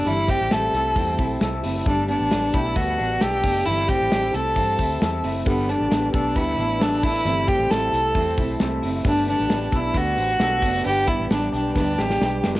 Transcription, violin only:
\new Staff \with { instrumentName = "Violin" } { \time 4/4 \key g \major \tempo 4 = 133 e'8 g'8 a'2 r4 | d'8 d'4 e'8 fis'4 g'4 | e'8 g'4 a'2 r8 | b8 d'4 d'8 e'4 d'8 e'8~ |
e'8 g'8 a'2 r4 | d'8 d'4 e'8 fis'2 | g'8 e'8 d'8 d'8 d'8 g'4 r8 | }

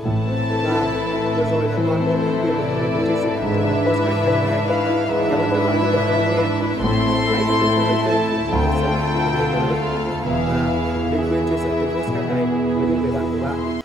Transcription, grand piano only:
\new Staff \with { instrumentName = "Grand piano" } { \time 4/4 \key a \minor \tempo 4 = 70 a,16 c'16 a'16 e'16 a'16 e'16 a'16 e'16 e16 c'16 a'16 e'16 a'16 e'16 a'16 e'16 | gis,16 d'16 b'16 e'16 b'16 e'16 b'16 e'16 gis,16 d'16 b'16 e'16 b'16 e'16 b'16 e'16 | a,16 c'16 a'16 e'16 a'16 e'16 a'16 e'16 d,16 c'16 a'16 f'16 a'16 f'16 a'16 f'16 | e,16 b16 gis'16 e'16 gis'16 e'16 gis'16 e'16 b,16 b16 gis'16 e'16 gis'16 e'16 gis'16 e'16 | }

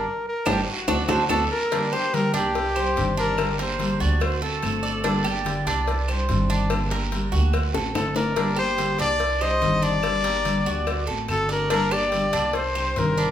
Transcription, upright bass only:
\new Staff \with { instrumentName = "Upright bass" } { \clef bass \time 4/4 \key d \phrygian \tempo 4 = 144 r4 g,,8 r8 d,8 d,8 d,8 r8 | \key g \minor r4. c,4. g,,4~ | g,,4. d,4. g,,4~ | g,,4. c,4. g,,4~ |
g,,4. d,4 a,,8 g,,4~ | g,,4. c,4. g,,4~ | g,,4. d,4 a,,8 g,,4~ | g,,4. c,4. g,,4 | }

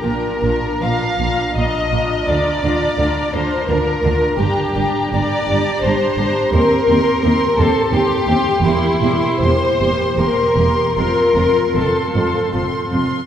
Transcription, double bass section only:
\new Staff \with { instrumentName = "Double bass section" } { \clef bass \time 3/4 \key bes \major \tempo 4 = 83 bes,,8 bes,,8 bes,,8 bes,,8 bes,,8 bes,,8 | d,8 d,8 d,8 d,8 d,8 d,8 | \key c \dorian g,,8 g,,8 g,,8 g,,8 g,,8 g,,8 | ees,8 ees,8 ees,8 ees,8 ees,8 ees,8 |
e,,8 e,,8 e,,8 e,,8 e,,8 e,,8 | f,,8 f,,8 f,,8 f,,8 f,,8 f,,8 | }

